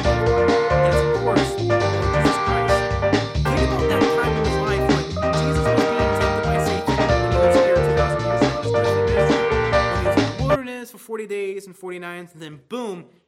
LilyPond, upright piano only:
<<
  \new Staff \with { instrumentName = "Upright piano" } { \time 4/4 \key bes \major \tempo 4 = 136 << { g''8 r2. r8 | r1 | r1 | r2 r8 f''8 g''8 bes''8 |
r1 | r1 | } \\ { <bes f' d''>8 r16 <bes f' d''>8 r16 <bes f' d''>16 r16 <bes f' d''>8 r16 <bes f' d''>8. r16 <bes f' d''>16 | <bes g' d''>8 r16 <bes g' d''>8 r16 <bes g' f''>16 r16 <bes g' d''>8 r16 <bes g' d''>8. r16 <bes g' c''>16 | <c' g' ees''>8 r16 <c' g' ees''>8 r16 <c' g' ees''>16 r16 <c' g' c''>8 r16 <c' g' ees''>8. r16 <c' g' ees''>16 | <bes g' ees''>8 r16 <bes g' ees''>8 r16 <bes g' ees''>16 r16 <bes g' ees''>8 r16 <bes g' ees''>8. r16 <bes g' ees''>16 |
<bes f' d''>8 r16 <bes f' bes'>8 r16 <bes f' g'>16 r16 <bes f' d''>8 r16 <bes f' d''>8. r16 <bes f' d''>16 | <bes g' d''>8 r16 <bes g' d''>8 r16 <bes g' a'>16 r16 <bes g' d''>8 r16 <bes g' d''>8. r16 <bes g' d''>16 | } >> }
  \new Staff \with { instrumentName = "Upright piano" } { \clef bass \time 4/4 \key bes \major bes,4. r2 r8 | g,4. r2 r8 | c4. r2 r8 | ees4. r2 r8 |
bes,4. r2 r8 | g,4. r2 r8 | }
>>